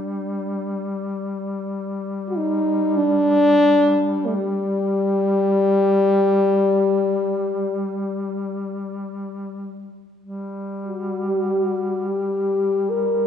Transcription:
0.00 10.02 G3 soft
0.00 0.91 D4 medium
2.29 2.38 F#4 medium
2.37 2.98 D#4 medium
2.96 4.28 D4 loud
4.27 4.37 A3 medium
4.35 9.17 G3 loud
10.20 13.26 G3 soft
10.87 12.09 F#4 medium
12.08 12.92 G4 medium
12.90 13.26 A#4 medium

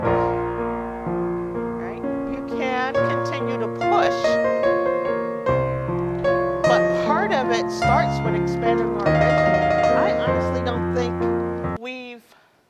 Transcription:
0.00 0.12 F2 medium
0.00 2.92 A#2 soft
0.00 0.11 F3 soft
0.00 0.12 A3 soft
0.00 0.12 C4 soft
0.00 0.12 A4 medium
0.00 0.12 C5 loud
0.05 2.94 A#1 medium
0.05 2.48 F4 medium
0.05 2.51 A#4 medium
0.58 1.37 A#3 soft
1.06 1.84 F3 soft
1.55 2.32 A#3 soft
2.03 2.81 C#4 soft
2.51 2.98 A#3 soft
2.95 5.43 A#2 soft
2.95 3.82 C#5 medium
3.40 4.09 A#3 soft
3.81 4.51 F4 soft
3.81 4.04 F5 medium
4.02 4.25 C#5 medium
4.24 4.92 A#3 soft
4.24 4.46 D#5 medium
4.44 4.66 C5 medium
4.63 5.31 F4 soft
4.63 4.85 C#5 medium
4.86 5.07 C5 medium
5.05 5.48 A#3 soft
5.05 5.47 C#5 medium
5.46 7.80 C2 soft
5.46 6.27 C5 medium
5.88 6.51 F3 soft
6.24 6.90 F4 soft
6.24 6.65 C#5 medium
6.64 7.28 F3 soft
6.64 7.82 D#5 medium
7.06 7.68 A3 soft
7.43 7.83 F4 soft
7.82 9.02 C#2 medium
7.82 9.04 F5 loud
8.25 8.90 F3 soft
8.65 9.02 A#3 soft
8.65 9.02 F4 soft
9.06 10.27 D#2 medium
9.06 9.14 D#5 medium
9.15 9.22 F5 medium
9.21 9.29 D#5 medium
9.30 9.37 F5 medium
9.38 9.45 D#5 medium
9.46 10.14 F#3 soft
9.46 9.54 F5 medium
9.54 9.62 D#5 medium
9.62 9.70 F5 medium
9.70 9.78 D#5 medium
9.78 9.86 F5 medium
9.83 10.30 D#5 medium
9.89 10.27 A#3 soft
9.89 10.27 C4 soft
10.27 11.57 F2 medium
10.27 11.77 C5 medium
10.75 11.46 F3 soft
11.20 11.60 A#3 soft
11.20 11.60 F4 soft
11.64 11.77 F2 soft

